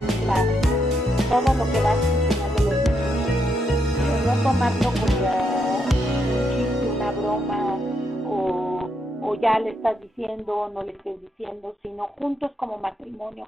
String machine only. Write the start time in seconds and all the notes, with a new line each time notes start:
Already playing: A3 F#5 C6
0.64 C#5 B5 E6
2.86 A#4 G#5 D#6 E6
5.06 C#4 D#5 A#5